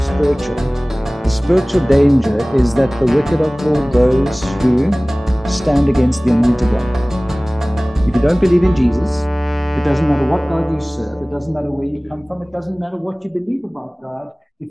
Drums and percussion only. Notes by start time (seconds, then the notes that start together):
0.08 pandeiro, tamborim, maracas
0.23 pandeiro
0.39 pandeiro, maracas
0.58 pandeiro, tamborim, maracas, surdo
0.75 pandeiro, maracas
0.90 pandeiro
1.06 pandeiro, tamborim, maracas
1.25 pandeiro, maracas, surdo
1.43 pandeiro, maracas
1.57 pandeiro, tamborim, maracas
1.73 pandeiro, maracas
1.92 pandeiro, maracas, surdo
2.09 pandeiro, maracas
2.24 pandeiro, tamborim, maracas
2.40 pandeiro, tamborim, maracas
2.58 pandeiro, maracas, surdo
2.76 pandeiro, tamborim, maracas
2.91 pandeiro
3.07 pandeiro, maracas
3.26 pandeiro, tamborim, maracas, surdo
3.44 pandeiro, maracas
3.59 pandeiro, maracas
3.75 pandeiro, tamborim, maracas
3.93 pandeiro, maracas, surdo
4.11 pandeiro, maracas
4.26 pandeiro, tamborim
4.42 pandeiro, maracas
4.60 pandeiro, maracas, surdo
4.78 pandeiro, maracas
4.92 pandeiro, tamborim, maracas
5.08 pandeiro, tamborim, maracas
5.27 pandeiro, maracas, surdo
5.45 pandeiro, tamborim, maracas
5.60 pandeiro
5.76 pandeiro, maracas
5.95 pandeiro, tamborim, maracas, surdo
6.13 pandeiro, maracas
6.28 pandeiro
6.43 pandeiro, tamborim, maracas
6.62 pandeiro, maracas, surdo
6.79 pandeiro, maracas
6.95 pandeiro, tamborim, surdo
7.10 pandeiro, maracas
7.29 pandeiro, maracas, surdo
7.46 pandeiro, maracas
7.61 pandeiro, tamborim, maracas
7.77 pandeiro, tamborim, maracas
7.96 pandeiro, maracas, surdo
8.14 pandeiro, tamborim, maracas
8.29 pandeiro, maracas
8.45 pandeiro, maracas
8.63 surdo